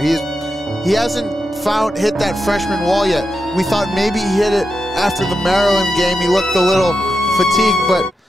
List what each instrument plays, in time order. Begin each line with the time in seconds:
Already playing: grand piano D2 C#4 D4, violin F#5
0.17 grand piano C#5
0.42 grand piano D4
0.67 grand piano A2
0.92 grand piano D4
1.16 grand piano C#4
1.41 grand piano D4
1.66 grand piano C#5
1.92 grand piano D4
2.15 grand piano C#2, violin G#5
2.42 grand piano E4
2.66 grand piano D#4
2.92 grand piano E4
3.18 grand piano C#5
3.33 violin A#5
3.43 grand piano E4
3.67 grand piano C#2, violin A5
3.93 grand piano F#4
4.18 grand piano E4, violin G#5
4.43 grand piano F#4
4.70 grand piano B4, violin A5
4.94 grand piano F#4
5.19 grand piano C#2, violin B5
5.45 grand piano F#4
5.70 grand piano E4
5.96 grand piano F#4
6.22 grand piano B4
6.37 violin E6
6.48 grand piano F#4
6.74 grand piano C#2, violin C#6
7.01 grand piano G#3
7.28 grand piano F#3
7.54 grand piano F#4
7.80 grand piano B4
8.04 grand piano F#4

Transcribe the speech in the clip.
He is he hasn't found hit that freshman wall yet. We thought maybe he hit it after the Maryland game. He looked a little fatigued, but